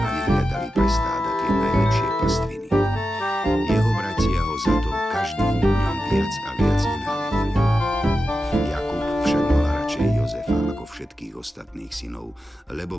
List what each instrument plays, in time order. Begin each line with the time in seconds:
Already playing: violin G5
0.03 bandoneon A3 A4
0.26 upright bass F1, nylon-string guitar D3 G3 D4 F4, bandoneon G3 G4
0.53 bandoneon F3 F4
0.75 upright bass A1, nylon-string guitar E3 G3 C#4 E4, bandoneon E3 E4, violin A5
1.24 vibraphone G4, violin A5
1.48 upright bass E1, nylon-string guitar E3 G3 C#4 E4, vibraphone A4
1.73 upright bass A1, nylon-string guitar E3 G3 C#4 E4, vibraphone C#5
1.86 vibraphone G4
2.11 vibraphone A4
2.21 upright bass E1, nylon-string guitar E3 G3 C#4 E4
2.71 upright bass G1, nylon-string guitar D3 F3 A#3 D4 G4, bandoneon G3 G4, violin A#5
2.95 bandoneon A3 A4
3.20 bandoneon G3 G4
3.43 upright bass D2, nylon-string guitar D3 F3 A#3 D4 G4, bandoneon F3 F4
3.68 upright bass A1, nylon-string guitar E3 A3 C#4 E4, bandoneon E3 E4, violin A5
3.93 bandoneon F3 F4
4.04 bandoneon E3 E4
4.17 upright bass E1, nylon-string guitar E3 A3 C#4 E4, violin C#6
4.65 upright bass A1, bandoneon F3 F4, nylon-string guitar F3 A3 D4 E4, violin A5
4.91 bandoneon A3 A4
5.14 bandoneon G3 G4, violin F5
5.37 upright bass A1, nylon-string guitar F3 A3 D4 E4, bandoneon F3 F4
5.61 upright bass G1, nylon-string guitar D3 G3 A#3 D4 G4, bandoneon G3 G4, violin A#5
5.86 bandoneon E3 E4
5.98 bandoneon D3 D4
6.10 upright bass D2, nylon-string guitar D3 G3 A#3 D4 G4
6.59 upright bass G1, nylon-string guitar D3 G3 D4 E4, bandoneon D3 D4, violin A5
6.83 bandoneon A#3 A#4
7.06 bandoneon D3 D4
7.31 upright bass G1, nylon-string guitar D3 G3 D4 E4, bandoneon E3 E4
7.54 upright bass A1, bandoneon C#3 C#4, nylon-string guitar E3 G3 C#4 E4, violin G5
7.79 bandoneon F3 F4
8.03 upright bass E1, nylon-string guitar E3 G3 C#4 E4, bandoneon E3 E4
8.27 bandoneon D3 D4
8.52 upright bass D2, nylon-string guitar D3 F3 A3 D4 E4, violin F5
8.76 vibraphone A4
9.01 vibraphone F4, violin A5
9.24 upright bass A1, nylon-string guitar D3 F3 A3 D4 E4
9.48 upright bass D2, nylon-string guitar D3 F3 A3 D4 E4
9.98 upright bass A1, nylon-string guitar E3 G3 C#4 E4, violin E5
10.47 upright bass D2, nylon-string guitar D3 F3 A3 D4 E4, vibraphone F4, violin F5